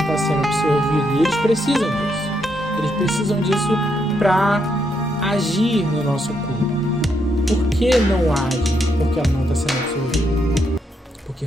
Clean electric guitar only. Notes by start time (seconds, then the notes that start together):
0.00 G4
0.44 G#4
1.25 C5
1.32 A#4
1.76 D5
2.44 C5
3.08 A#4
3.53 G#4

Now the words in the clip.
está sendo absorvida e eles precisam disso. Eles precisam disso para agir no nosso corpo. Por que não age? Porque ela não está sendo absorvida. Porque